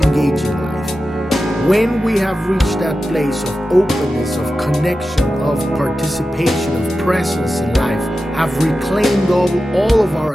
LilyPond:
<<
  \new Staff \with { instrumentName = "Tonewheel organ" } { \time 6/8 \key cis \minor \tempo 4. = 47 <fis' a'>4. gis'8 fis'8 fis'8 | <dis' gis'>4. <dis' fis' bis'>4. | <e' gis' b'>4. <b d' gis'>4. | <cis' fis'>2~ <cis' fis'>8 r8 | }
  \new Staff \with { instrumentName = "Tonewheel organ" } { \time 6/8 \key cis \minor <fis a cis'>4. <fis a cis'>8 r4 | <fis bis>8 r2 r8 | <e b dis''>8 r4 <fis gis>4. | <b gis'>4. <b dis' eis'>4. | }
  \new Staff \with { instrumentName = "Upright piano" } { \time 6/8 \key cis \minor <cis' dis' fis' a'>4 r8 <cis' dis' fis' b'>4 r8 | <bis dis' fis' gis'>4 r8 <bis dis' fis' gis'>4 r8 | <b cis' dis' e' gis'>4 r8 <b d' e' gis'>4 r8 | <a cis' e' gis'>4 r8 <b cis' eis' gis'>4 r8 | }
  \new Staff \with { instrumentName = "Upright piano" } { \clef bass \time 6/8 \key cis \minor dis4. r4. | gis,4. r4. | cis4. e4. | a,4. cis4. | }
  \new Staff \with { instrumentName = "Grand piano" } { \clef bass \time 6/8 \key cis \minor dis,4. a,,4. | gis,,4. dis,4. | cis,4. e,4. | a,,4. cis,4. | }
  \new DrumStaff \with { instrumentName = "Drums" } \drummode { \time 6/8 <hh bd>8 hh8 hh8 <hh sn>8 hh8 hh8 | <hh bd>8 hh8 hh8 <hh sn>8 hh8 hh8 | <hh bd>8 hh8 hh8 <hh sn>8 hh8 hh8 | <hh bd>8 hh8 hh8 <hh sn>8 hh8 <hh bd>8 | }
>>